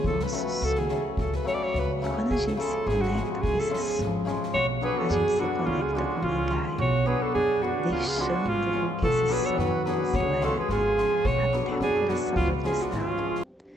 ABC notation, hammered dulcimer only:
X:1
M:2/4
L:1/8
Q:"Swing 16ths" 1/4=107
K:none
V:1 name="Hammered dulcimer"
z [^C,^F,A,^C] z [C,F,A,C] | z [^C,^F,A,^C] z [C,F,A,C] | z [^C,^E,^G,^C] z [C,E,G,C] | z [^C,^E,^G,^C] z [C,E,G,C] |
z [D,^F,B,D] z [D,F,B,D] | z [^E,^G,^C^E] z [E,G,CE] | z [^F,B,D^F] z [F,B,DF] | z [^E,^G,^C^E] z [E,G,CE] |
z [^F,B,D^F] z [F,B,DF] | z [^E,^G,^C^E] z [E,G,CE] | z [^F,B,D^F] z [F,B,DF] | z [^E,^G,^C^E] z [E,G,CE] |]